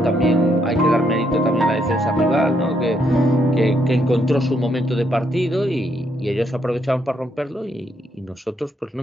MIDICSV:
0, 0, Header, 1, 3, 480
1, 0, Start_track
1, 0, Key_signature, 0, "major"
1, 0, Tempo, 542495
1, 667, Time_signature, 4, 2, 24, 8
1, 1154, Tempo, 571973
1, 2114, Tempo, 607903
1, 6805, End_track
2, 0, Start_track
2, 0, Title_t, "Felt piano"
2, 0, Program_c, 0, 0
2, 700, Note_on_c, 0, 84, 62
2, 1371, Note_off_c, 0, 84, 0
2, 1407, Note_on_c, 0, 82, 73
2, 1629, Note_off_c, 0, 82, 0
2, 1659, Note_on_c, 0, 80, 55
2, 1878, Note_off_c, 0, 80, 0
2, 1894, Note_on_c, 0, 75, 78
2, 2034, Note_off_c, 0, 75, 0
2, 6805, End_track
3, 0, Start_track
3, 0, Title_t, "Nylon-string guitar"
3, 0, Program_c, 1, 24
3, 0, Note_on_c, 1, 44, 64
3, 0, Note_on_c, 1, 53, 57
3, 0, Note_on_c, 1, 60, 53
3, 0, Note_on_c, 1, 63, 62
3, 155, Note_off_c, 1, 53, 0
3, 155, Note_off_c, 1, 60, 0
3, 156, Note_off_c, 1, 63, 0
3, 195, Note_on_c, 1, 53, 54
3, 198, Note_on_c, 1, 60, 51
3, 200, Note_on_c, 1, 63, 56
3, 499, Note_off_c, 1, 53, 0
3, 500, Note_off_c, 1, 60, 0
3, 501, Note_off_c, 1, 63, 0
3, 647, Note_off_c, 1, 44, 0
3, 665, Note_on_c, 1, 53, 49
3, 666, Note_on_c, 1, 49, 58
3, 670, Note_on_c, 1, 60, 53
3, 676, Note_on_c, 1, 63, 49
3, 978, Note_off_c, 1, 53, 0
3, 980, Note_off_c, 1, 60, 0
3, 983, Note_off_c, 1, 63, 0
3, 1158, Note_on_c, 1, 53, 44
3, 1163, Note_on_c, 1, 60, 45
3, 1163, Note_on_c, 1, 63, 47
3, 1603, Note_off_c, 1, 49, 0
3, 1623, Note_on_c, 1, 44, 54
3, 1627, Note_off_c, 1, 53, 0
3, 1628, Note_off_c, 1, 60, 0
3, 1629, Note_off_c, 1, 63, 0
3, 1873, Note_on_c, 1, 53, 51
3, 1879, Note_on_c, 1, 60, 48
3, 1880, Note_on_c, 1, 63, 53
3, 2548, Note_on_c, 1, 48, 49
3, 2550, Note_off_c, 1, 53, 0
3, 2552, Note_off_c, 1, 63, 0
3, 2553, Note_off_c, 1, 60, 0
3, 2560, Note_off_c, 1, 44, 0
3, 2594, Note_on_c, 1, 52, 57
3, 2631, Note_on_c, 1, 59, 57
3, 2667, Note_on_c, 1, 62, 64
3, 5711, Note_off_c, 1, 48, 0
3, 5757, Note_off_c, 1, 52, 0
3, 5794, Note_off_c, 1, 59, 0
3, 5831, Note_off_c, 1, 62, 0
3, 6805, End_track
0, 0, End_of_file